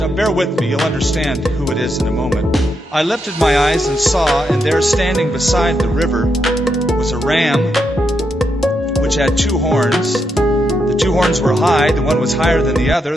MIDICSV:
0, 0, Header, 1, 8, 480
1, 0, Start_track
1, 0, Tempo, 434783
1, 1845, Time_signature, 4, 2, 24, 8
1, 14287, End_track
2, 0, Start_track
2, 0, Title_t, "Upright piano"
2, 0, Program_c, 0, 0
2, 3767, Note_on_c, 0, 68, 110
2, 4111, Note_off_c, 0, 68, 0
2, 4133, Note_on_c, 0, 66, 81
2, 4230, Note_off_c, 0, 66, 0
2, 4241, Note_on_c, 0, 68, 75
2, 4449, Note_off_c, 0, 68, 0
2, 4482, Note_on_c, 0, 69, 82
2, 4690, Note_off_c, 0, 69, 0
2, 4725, Note_on_c, 0, 71, 79
2, 4932, Note_off_c, 0, 71, 0
2, 4962, Note_on_c, 0, 66, 81
2, 5170, Note_off_c, 0, 66, 0
2, 5206, Note_on_c, 0, 68, 95
2, 5657, Note_off_c, 0, 68, 0
2, 5683, Note_on_c, 0, 71, 91
2, 6029, Note_off_c, 0, 71, 0
2, 6054, Note_on_c, 0, 71, 79
2, 6150, Note_off_c, 0, 71, 0
2, 6161, Note_on_c, 0, 68, 73
2, 7079, Note_off_c, 0, 68, 0
2, 7124, Note_on_c, 0, 71, 90
2, 7575, Note_off_c, 0, 71, 0
2, 7603, Note_on_c, 0, 69, 113
2, 7949, Note_off_c, 0, 69, 0
2, 7974, Note_on_c, 0, 68, 77
2, 8070, Note_off_c, 0, 68, 0
2, 8091, Note_on_c, 0, 69, 76
2, 8295, Note_off_c, 0, 69, 0
2, 8327, Note_on_c, 0, 71, 79
2, 8533, Note_off_c, 0, 71, 0
2, 8566, Note_on_c, 0, 73, 95
2, 8772, Note_off_c, 0, 73, 0
2, 8807, Note_on_c, 0, 68, 92
2, 9013, Note_off_c, 0, 68, 0
2, 9046, Note_on_c, 0, 69, 81
2, 9496, Note_off_c, 0, 69, 0
2, 9527, Note_on_c, 0, 73, 103
2, 9871, Note_off_c, 0, 73, 0
2, 9890, Note_on_c, 0, 73, 80
2, 9988, Note_off_c, 0, 73, 0
2, 10005, Note_on_c, 0, 69, 87
2, 10682, Note_off_c, 0, 69, 0
2, 10724, Note_on_c, 0, 68, 84
2, 10931, Note_off_c, 0, 68, 0
2, 10963, Note_on_c, 0, 66, 96
2, 11171, Note_off_c, 0, 66, 0
2, 11446, Note_on_c, 0, 68, 112
2, 11790, Note_off_c, 0, 68, 0
2, 11813, Note_on_c, 0, 66, 81
2, 11909, Note_off_c, 0, 66, 0
2, 11920, Note_on_c, 0, 68, 75
2, 12129, Note_off_c, 0, 68, 0
2, 12161, Note_on_c, 0, 69, 79
2, 12370, Note_off_c, 0, 69, 0
2, 12407, Note_on_c, 0, 71, 81
2, 12613, Note_off_c, 0, 71, 0
2, 12643, Note_on_c, 0, 66, 85
2, 12851, Note_off_c, 0, 66, 0
2, 12886, Note_on_c, 0, 68, 95
2, 13336, Note_off_c, 0, 68, 0
2, 13362, Note_on_c, 0, 71, 93
2, 13708, Note_off_c, 0, 71, 0
2, 13734, Note_on_c, 0, 71, 78
2, 13830, Note_off_c, 0, 71, 0
2, 13841, Note_on_c, 0, 68, 74
2, 14287, Note_off_c, 0, 68, 0
2, 14287, End_track
3, 0, Start_track
3, 0, Title_t, "Tine electric piano"
3, 0, Program_c, 1, 4
3, 0, Note_on_c, 1, 49, 100
3, 0, Note_on_c, 1, 54, 89
3, 0, Note_on_c, 1, 64, 86
3, 0, Note_on_c, 1, 69, 105
3, 160, Control_c, 1, 64, 127
3, 227, Note_off_c, 1, 49, 0
3, 230, Note_off_c, 1, 54, 0
3, 233, Note_off_c, 1, 64, 0
3, 236, Note_off_c, 1, 69, 0
3, 284, Note_on_c, 1, 49, 78
3, 289, Note_on_c, 1, 54, 72
3, 294, Note_on_c, 1, 64, 73
3, 299, Note_on_c, 1, 69, 86
3, 686, Note_off_c, 1, 49, 0
3, 688, Note_off_c, 1, 54, 0
3, 691, Note_off_c, 1, 64, 0
3, 694, Note_off_c, 1, 69, 0
3, 763, Note_on_c, 1, 49, 77
3, 768, Note_on_c, 1, 54, 72
3, 774, Note_on_c, 1, 64, 67
3, 779, Note_on_c, 1, 69, 83
3, 1066, Note_off_c, 1, 49, 0
3, 1068, Note_off_c, 1, 54, 0
3, 1071, Note_off_c, 1, 64, 0
3, 1074, Note_off_c, 1, 69, 0
3, 1118, Note_on_c, 1, 49, 74
3, 1123, Note_on_c, 1, 54, 67
3, 1128, Note_on_c, 1, 64, 58
3, 1134, Note_on_c, 1, 69, 76
3, 1732, Note_off_c, 1, 49, 0
3, 1735, Note_off_c, 1, 54, 0
3, 1738, Note_off_c, 1, 64, 0
3, 1740, Note_off_c, 1, 69, 0
3, 1836, Note_on_c, 1, 49, 95
3, 1842, Note_on_c, 1, 54, 87
3, 1847, Note_on_c, 1, 64, 90
3, 1852, Note_on_c, 1, 69, 109
3, 2146, Note_off_c, 1, 49, 0
3, 2149, Note_off_c, 1, 54, 0
3, 2152, Note_off_c, 1, 64, 0
3, 2154, Note_off_c, 1, 69, 0
3, 2205, Note_on_c, 1, 49, 83
3, 2211, Note_on_c, 1, 54, 70
3, 2216, Note_on_c, 1, 64, 70
3, 2222, Note_on_c, 1, 69, 85
3, 2607, Note_off_c, 1, 49, 0
3, 2609, Note_off_c, 1, 54, 0
3, 2612, Note_off_c, 1, 64, 0
3, 2615, Note_off_c, 1, 69, 0
3, 2686, Note_on_c, 1, 49, 70
3, 2691, Note_on_c, 1, 54, 69
3, 2697, Note_on_c, 1, 64, 68
3, 2702, Note_on_c, 1, 69, 90
3, 2820, Control_c, 1, 64, 0
3, 2987, Note_off_c, 1, 49, 0
3, 2990, Note_off_c, 1, 54, 0
3, 2993, Note_off_c, 1, 64, 0
3, 2995, Note_off_c, 1, 69, 0
3, 11436, Note_on_c, 1, 47, 94
3, 11441, Note_on_c, 1, 56, 91
3, 11446, Note_on_c, 1, 63, 91
3, 11452, Note_on_c, 1, 68, 104
3, 11631, Control_c, 1, 64, 127
3, 11746, Note_off_c, 1, 47, 0
3, 11749, Note_off_c, 1, 56, 0
3, 11751, Note_off_c, 1, 63, 0
3, 11754, Note_off_c, 1, 68, 0
3, 11801, Note_on_c, 1, 47, 85
3, 11807, Note_on_c, 1, 56, 76
3, 11812, Note_on_c, 1, 63, 68
3, 11818, Note_on_c, 1, 66, 91
3, 12205, Note_off_c, 1, 47, 0
3, 12207, Note_off_c, 1, 56, 0
3, 12210, Note_off_c, 1, 63, 0
3, 12213, Note_off_c, 1, 66, 0
3, 12284, Note_on_c, 1, 47, 75
3, 12289, Note_on_c, 1, 56, 70
3, 12295, Note_on_c, 1, 63, 68
3, 12301, Note_on_c, 1, 68, 81
3, 12586, Note_off_c, 1, 47, 0
3, 12589, Note_off_c, 1, 56, 0
3, 12592, Note_off_c, 1, 63, 0
3, 12595, Note_off_c, 1, 68, 0
3, 12635, Note_on_c, 1, 47, 78
3, 12641, Note_on_c, 1, 56, 65
3, 12646, Note_on_c, 1, 63, 63
3, 12652, Note_on_c, 1, 68, 73
3, 13251, Note_off_c, 1, 47, 0
3, 13254, Note_off_c, 1, 56, 0
3, 13257, Note_off_c, 1, 63, 0
3, 13260, Note_off_c, 1, 68, 0
3, 13358, Note_on_c, 1, 47, 93
3, 13362, Note_on_c, 1, 56, 95
3, 13368, Note_on_c, 1, 63, 90
3, 13373, Note_on_c, 1, 68, 113
3, 13667, Note_off_c, 1, 47, 0
3, 13669, Note_off_c, 1, 56, 0
3, 13672, Note_off_c, 1, 63, 0
3, 13675, Note_off_c, 1, 68, 0
3, 13727, Note_on_c, 1, 47, 80
3, 13732, Note_on_c, 1, 56, 65
3, 13738, Note_on_c, 1, 63, 72
3, 13744, Note_on_c, 1, 68, 89
3, 14128, Note_off_c, 1, 47, 0
3, 14130, Note_off_c, 1, 56, 0
3, 14133, Note_off_c, 1, 63, 0
3, 14136, Note_off_c, 1, 68, 0
3, 14205, Note_on_c, 1, 47, 77
3, 14211, Note_on_c, 1, 56, 64
3, 14216, Note_on_c, 1, 63, 70
3, 14221, Note_on_c, 1, 68, 85
3, 14287, Note_off_c, 1, 47, 0
3, 14287, Note_off_c, 1, 56, 0
3, 14287, Note_off_c, 1, 63, 0
3, 14287, Note_off_c, 1, 68, 0
3, 14287, End_track
4, 0, Start_track
4, 0, Title_t, "Ambient pad"
4, 0, Program_c, 2, 92
4, 3765, Note_on_c, 2, 51, 84
4, 3765, Note_on_c, 2, 56, 76
4, 3765, Note_on_c, 2, 59, 95
4, 7566, Note_off_c, 2, 51, 0
4, 7566, Note_off_c, 2, 56, 0
4, 7566, Note_off_c, 2, 59, 0
4, 7603, Note_on_c, 2, 61, 92
4, 7604, Note_on_c, 2, 54, 85
4, 7604, Note_on_c, 2, 57, 76
4, 11405, Note_off_c, 2, 61, 0
4, 11406, Note_off_c, 2, 54, 0
4, 11406, Note_off_c, 2, 57, 0
4, 11444, Note_on_c, 2, 51, 86
4, 11444, Note_on_c, 2, 56, 80
4, 11444, Note_on_c, 2, 59, 95
4, 14287, Note_off_c, 2, 51, 0
4, 14287, Note_off_c, 2, 56, 0
4, 14287, Note_off_c, 2, 59, 0
4, 14287, End_track
5, 0, Start_track
5, 0, Title_t, "808-style bass"
5, 0, Program_c, 3, 38
5, 0, Note_on_c, 3, 33, 106
5, 165, Note_on_c, 3, 37, 97
5, 181, Note_off_c, 3, 33, 0
5, 292, Note_on_c, 3, 33, 99
5, 308, Note_off_c, 3, 37, 0
5, 399, Note_off_c, 3, 33, 0
5, 645, Note_on_c, 3, 45, 103
5, 1013, Note_on_c, 3, 32, 98
5, 1029, Note_off_c, 3, 45, 0
5, 1119, Note_off_c, 3, 32, 0
5, 1125, Note_on_c, 3, 33, 112
5, 1492, Note_on_c, 3, 40, 104
5, 1509, Note_off_c, 3, 33, 0
5, 1599, Note_off_c, 3, 40, 0
5, 1605, Note_on_c, 3, 33, 106
5, 1845, Note_on_c, 3, 45, 98
5, 1861, Note_off_c, 3, 33, 0
5, 2028, Note_on_c, 3, 33, 100
5, 2044, Note_off_c, 3, 45, 0
5, 2202, Note_off_c, 3, 33, 0
5, 2211, Note_on_c, 3, 33, 103
5, 2550, Note_off_c, 3, 33, 0
5, 2564, Note_on_c, 3, 33, 99
5, 2686, Note_off_c, 3, 33, 0
5, 2691, Note_on_c, 3, 37, 97
5, 2800, Note_off_c, 3, 37, 0
5, 3764, Note_on_c, 3, 32, 109
5, 4455, Note_off_c, 3, 32, 0
5, 4484, Note_on_c, 3, 32, 102
5, 4945, Note_off_c, 3, 32, 0
5, 4964, Note_on_c, 3, 44, 113
5, 5204, Note_on_c, 3, 39, 97
5, 5221, Note_off_c, 3, 44, 0
5, 5432, Note_off_c, 3, 39, 0
5, 5444, Note_on_c, 3, 32, 109
5, 5685, Note_on_c, 3, 51, 99
5, 5701, Note_off_c, 3, 32, 0
5, 5867, Note_on_c, 3, 32, 98
5, 5884, Note_off_c, 3, 51, 0
5, 6042, Note_off_c, 3, 32, 0
5, 6051, Note_on_c, 3, 32, 108
5, 6291, Note_on_c, 3, 35, 98
5, 6307, Note_off_c, 3, 32, 0
5, 6398, Note_off_c, 3, 35, 0
5, 6404, Note_on_c, 3, 32, 106
5, 6524, Note_off_c, 3, 32, 0
5, 6530, Note_on_c, 3, 32, 99
5, 6870, Note_off_c, 3, 32, 0
5, 6883, Note_on_c, 3, 32, 110
5, 7363, Note_on_c, 3, 33, 102
5, 7380, Note_off_c, 3, 32, 0
5, 7592, Note_off_c, 3, 33, 0
5, 7603, Note_on_c, 3, 33, 106
5, 7843, Note_on_c, 3, 37, 96
5, 7860, Note_off_c, 3, 33, 0
5, 7970, Note_on_c, 3, 33, 102
5, 7987, Note_off_c, 3, 37, 0
5, 8078, Note_off_c, 3, 33, 0
5, 8323, Note_on_c, 3, 45, 107
5, 8691, Note_on_c, 3, 32, 98
5, 8707, Note_off_c, 3, 45, 0
5, 8798, Note_off_c, 3, 32, 0
5, 8803, Note_on_c, 3, 33, 109
5, 9170, Note_on_c, 3, 40, 105
5, 9187, Note_off_c, 3, 33, 0
5, 9278, Note_off_c, 3, 40, 0
5, 9284, Note_on_c, 3, 33, 108
5, 9523, Note_on_c, 3, 45, 101
5, 9540, Note_off_c, 3, 33, 0
5, 9707, Note_on_c, 3, 33, 99
5, 9724, Note_off_c, 3, 45, 0
5, 9882, Note_off_c, 3, 33, 0
5, 9890, Note_on_c, 3, 33, 105
5, 10230, Note_off_c, 3, 33, 0
5, 10243, Note_on_c, 3, 33, 104
5, 10366, Note_off_c, 3, 33, 0
5, 10370, Note_on_c, 3, 37, 105
5, 10710, Note_off_c, 3, 37, 0
5, 10724, Note_on_c, 3, 45, 110
5, 11415, Note_off_c, 3, 45, 0
5, 11444, Note_on_c, 3, 32, 109
5, 12136, Note_off_c, 3, 32, 0
5, 12164, Note_on_c, 3, 32, 105
5, 12625, Note_off_c, 3, 32, 0
5, 12644, Note_on_c, 3, 44, 113
5, 12884, Note_on_c, 3, 39, 101
5, 12900, Note_off_c, 3, 44, 0
5, 13112, Note_off_c, 3, 39, 0
5, 13124, Note_on_c, 3, 32, 106
5, 13364, Note_on_c, 3, 51, 98
5, 13381, Note_off_c, 3, 32, 0
5, 13549, Note_on_c, 3, 32, 97
5, 13565, Note_off_c, 3, 51, 0
5, 13723, Note_off_c, 3, 32, 0
5, 13733, Note_on_c, 3, 32, 106
5, 13972, Note_on_c, 3, 35, 99
5, 13988, Note_off_c, 3, 32, 0
5, 14079, Note_off_c, 3, 35, 0
5, 14085, Note_on_c, 3, 32, 106
5, 14207, Note_off_c, 3, 32, 0
5, 14211, Note_on_c, 3, 32, 101
5, 14287, Note_off_c, 3, 32, 0
5, 14287, End_track
6, 0, Start_track
6, 0, Title_t, "Downlifter"
6, 0, Program_c, 4, 103
6, 3764, Note_on_c, 4, 60, 86
6, 7604, Note_off_c, 4, 60, 0
6, 14287, End_track
7, 0, Start_track
7, 0, Title_t, "Reverse cymbal"
7, 0, Program_c, 5, 119
7, 2804, Note_on_c, 5, 60, 81
7, 3764, Note_off_c, 5, 60, 0
7, 14287, End_track
8, 0, Start_track
8, 0, Title_t, "Drums"
8, 286, Note_on_c, 9, 42, 70
8, 397, Note_off_c, 9, 42, 0
8, 643, Note_on_c, 9, 37, 92
8, 645, Note_on_c, 9, 42, 66
8, 753, Note_off_c, 9, 37, 0
8, 755, Note_off_c, 9, 42, 0
8, 884, Note_on_c, 9, 39, 108
8, 884, Note_on_c, 9, 42, 73
8, 994, Note_off_c, 9, 39, 0
8, 994, Note_off_c, 9, 42, 0
8, 1250, Note_on_c, 9, 42, 86
8, 1360, Note_off_c, 9, 42, 0
8, 1365, Note_on_c, 9, 42, 81
8, 1475, Note_off_c, 9, 42, 0
8, 1492, Note_on_c, 9, 42, 49
8, 1602, Note_off_c, 9, 42, 0
8, 1606, Note_on_c, 9, 37, 97
8, 1606, Note_on_c, 9, 42, 74
8, 1716, Note_off_c, 9, 37, 0
8, 1716, Note_off_c, 9, 42, 0
8, 1845, Note_on_c, 9, 42, 96
8, 1956, Note_off_c, 9, 42, 0
8, 2208, Note_on_c, 9, 42, 70
8, 2318, Note_off_c, 9, 42, 0
8, 2563, Note_on_c, 9, 37, 97
8, 2565, Note_on_c, 9, 42, 68
8, 2673, Note_off_c, 9, 37, 0
8, 2675, Note_off_c, 9, 42, 0
8, 2804, Note_on_c, 9, 36, 111
8, 2804, Note_on_c, 9, 38, 91
8, 2914, Note_off_c, 9, 36, 0
8, 2914, Note_off_c, 9, 38, 0
8, 3763, Note_on_c, 9, 49, 101
8, 3765, Note_on_c, 9, 42, 97
8, 3874, Note_off_c, 9, 49, 0
8, 3875, Note_off_c, 9, 42, 0
8, 4127, Note_on_c, 9, 42, 70
8, 4238, Note_off_c, 9, 42, 0
8, 4483, Note_on_c, 9, 37, 94
8, 4485, Note_on_c, 9, 42, 66
8, 4594, Note_off_c, 9, 37, 0
8, 4596, Note_off_c, 9, 42, 0
8, 4724, Note_on_c, 9, 39, 114
8, 4724, Note_on_c, 9, 42, 76
8, 4834, Note_off_c, 9, 42, 0
8, 4835, Note_off_c, 9, 39, 0
8, 5090, Note_on_c, 9, 42, 86
8, 5200, Note_off_c, 9, 42, 0
8, 5204, Note_on_c, 9, 42, 87
8, 5315, Note_off_c, 9, 42, 0
8, 5332, Note_on_c, 9, 42, 49
8, 5442, Note_off_c, 9, 42, 0
8, 5444, Note_on_c, 9, 37, 97
8, 5445, Note_on_c, 9, 42, 73
8, 5555, Note_off_c, 9, 37, 0
8, 5555, Note_off_c, 9, 42, 0
8, 5685, Note_on_c, 9, 42, 98
8, 5795, Note_off_c, 9, 42, 0
8, 6046, Note_on_c, 9, 42, 73
8, 6157, Note_off_c, 9, 42, 0
8, 6402, Note_on_c, 9, 37, 95
8, 6404, Note_on_c, 9, 42, 68
8, 6512, Note_off_c, 9, 37, 0
8, 6514, Note_off_c, 9, 42, 0
8, 6643, Note_on_c, 9, 42, 77
8, 6753, Note_off_c, 9, 42, 0
8, 7009, Note_on_c, 9, 42, 89
8, 7119, Note_off_c, 9, 42, 0
8, 7122, Note_on_c, 9, 39, 121
8, 7232, Note_off_c, 9, 39, 0
8, 7254, Note_on_c, 9, 42, 82
8, 7363, Note_off_c, 9, 42, 0
8, 7363, Note_on_c, 9, 42, 68
8, 7364, Note_on_c, 9, 37, 100
8, 7443, Note_off_c, 9, 42, 0
8, 7443, Note_on_c, 9, 42, 54
8, 7474, Note_off_c, 9, 37, 0
8, 7523, Note_off_c, 9, 42, 0
8, 7523, Note_on_c, 9, 42, 38
8, 7604, Note_off_c, 9, 42, 0
8, 7604, Note_on_c, 9, 42, 102
8, 7714, Note_off_c, 9, 42, 0
8, 7966, Note_on_c, 9, 42, 76
8, 8076, Note_off_c, 9, 42, 0
8, 8322, Note_on_c, 9, 37, 99
8, 8324, Note_on_c, 9, 42, 71
8, 8433, Note_off_c, 9, 37, 0
8, 8435, Note_off_c, 9, 42, 0
8, 8563, Note_on_c, 9, 39, 110
8, 8563, Note_on_c, 9, 42, 74
8, 8673, Note_off_c, 9, 39, 0
8, 8673, Note_off_c, 9, 42, 0
8, 8929, Note_on_c, 9, 42, 85
8, 9039, Note_off_c, 9, 42, 0
8, 9044, Note_on_c, 9, 42, 84
8, 9154, Note_off_c, 9, 42, 0
8, 9171, Note_on_c, 9, 42, 50
8, 9281, Note_off_c, 9, 42, 0
8, 9284, Note_on_c, 9, 37, 101
8, 9285, Note_on_c, 9, 42, 73
8, 9395, Note_off_c, 9, 37, 0
8, 9395, Note_off_c, 9, 42, 0
8, 9524, Note_on_c, 9, 42, 100
8, 9634, Note_off_c, 9, 42, 0
8, 9887, Note_on_c, 9, 42, 73
8, 9997, Note_off_c, 9, 42, 0
8, 10242, Note_on_c, 9, 37, 97
8, 10244, Note_on_c, 9, 42, 68
8, 10352, Note_off_c, 9, 37, 0
8, 10354, Note_off_c, 9, 42, 0
8, 10482, Note_on_c, 9, 42, 76
8, 10593, Note_off_c, 9, 42, 0
8, 10849, Note_on_c, 9, 42, 85
8, 10959, Note_off_c, 9, 42, 0
8, 10963, Note_on_c, 9, 39, 120
8, 11073, Note_off_c, 9, 39, 0
8, 11095, Note_on_c, 9, 42, 83
8, 11204, Note_off_c, 9, 42, 0
8, 11204, Note_on_c, 9, 37, 99
8, 11204, Note_on_c, 9, 42, 42
8, 11205, Note_on_c, 9, 46, 52
8, 11284, Note_off_c, 9, 42, 0
8, 11284, Note_on_c, 9, 42, 54
8, 11315, Note_off_c, 9, 37, 0
8, 11315, Note_off_c, 9, 46, 0
8, 11364, Note_off_c, 9, 42, 0
8, 11364, Note_on_c, 9, 42, 69
8, 11445, Note_off_c, 9, 42, 0
8, 11445, Note_on_c, 9, 42, 102
8, 11556, Note_off_c, 9, 42, 0
8, 11807, Note_on_c, 9, 42, 73
8, 11918, Note_off_c, 9, 42, 0
8, 12163, Note_on_c, 9, 37, 100
8, 12165, Note_on_c, 9, 42, 67
8, 12273, Note_off_c, 9, 37, 0
8, 12275, Note_off_c, 9, 42, 0
8, 12404, Note_on_c, 9, 39, 110
8, 12404, Note_on_c, 9, 42, 78
8, 12514, Note_off_c, 9, 39, 0
8, 12514, Note_off_c, 9, 42, 0
8, 12770, Note_on_c, 9, 42, 86
8, 12880, Note_off_c, 9, 42, 0
8, 12885, Note_on_c, 9, 42, 86
8, 12995, Note_off_c, 9, 42, 0
8, 13012, Note_on_c, 9, 42, 48
8, 13122, Note_off_c, 9, 42, 0
8, 13124, Note_on_c, 9, 37, 98
8, 13125, Note_on_c, 9, 42, 72
8, 13235, Note_off_c, 9, 37, 0
8, 13235, Note_off_c, 9, 42, 0
8, 13365, Note_on_c, 9, 42, 98
8, 13475, Note_off_c, 9, 42, 0
8, 13728, Note_on_c, 9, 42, 76
8, 13839, Note_off_c, 9, 42, 0
8, 14083, Note_on_c, 9, 37, 93
8, 14085, Note_on_c, 9, 42, 68
8, 14194, Note_off_c, 9, 37, 0
8, 14196, Note_off_c, 9, 42, 0
8, 14287, End_track
0, 0, End_of_file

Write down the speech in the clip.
Now, bear with me. You'll understand who it is in a moment. I lifted my eyes and saw, and there standing beside the river was a ram which had two horns. The two horns were high. The one was higher than the other.